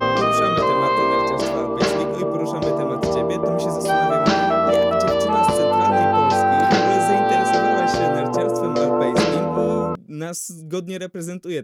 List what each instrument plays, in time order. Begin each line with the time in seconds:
Already playing: upright bass A#1, tonewheel organ E3 A#3 C4 G4, harmonica C5
0.15 upright piano E4 G4 A#4 D6, closed hi-hat
0.21 harmonica D#5
0.57 upright bass C2, tonewheel organ A#3 D4 E4 G4, upright piano E4 G4 A#4 D5, kick, closed hi-hat
0.62 harmonica C5
0.97 upright piano E4 G4 A#4 D5
1.39 upright piano E4 G4 A#4 D5, snare, closed hi-hat
1.80 upright bass D2, upright piano E4 G4 A#4 D5, snare, closed hi-hat
2.21 upright piano E4 G4 A#4 D5
2.62 upright piano E4 G4 A#4 D5, kick, closed hi-hat
3.02 upright bass E2, upright piano E4 G4 A#4 D5, kick, closed hi-hat
3.43 upright piano E4 G4 A#4 D5
3.84 upright piano E4 G4 A#4 D5, closed hi-hat
3.89 harmonica G5
4.10 harmonica E5
4.25 upright bass F2, upright piano E4 G4 A#4 D5, snare, closed hi-hat
4.30 harmonica G5
4.50 harmonica E5
4.66 upright piano E4 G4 A#4 D5, harmonica D5
4.91 harmonica E5
5.07 upright piano E4 G4 A#4 D5, harmonica D5, kick, closed hi-hat
5.29 harmonica A4
5.46 upright bass G2, tonewheel organ B3 D4 F4 A4, upright piano F4 A4 B4 D5, harmonica D5, kick, closed hi-hat
5.72 harmonica A4
5.89 upright piano F4 A4 B4 D5, harmonica G4
6.12 harmonica A4
6.30 upright piano F4 A4 B4 D5, harmonica G4, closed hi-hat
6.70 upright bass A2, upright piano F4 A4 B4 D5, harmonica G4, snare, closed hi-hat
7.11 upright piano F4 A4 B4 D5
7.53 upright piano F4 A4 B4 D5, closed hi-hat
7.93 upright bass B2, upright piano F4 A4 B4 D5, kick, closed hi-hat
8.34 upright piano F4 A4 B4 D5
8.75 upright piano F4 A4 B4 D5, closed hi-hat
9.15 upright bass E2, upright piano F4 A4 B4 D5, snare, closed hi-hat
9.57 upright piano F4 A4 B4 D5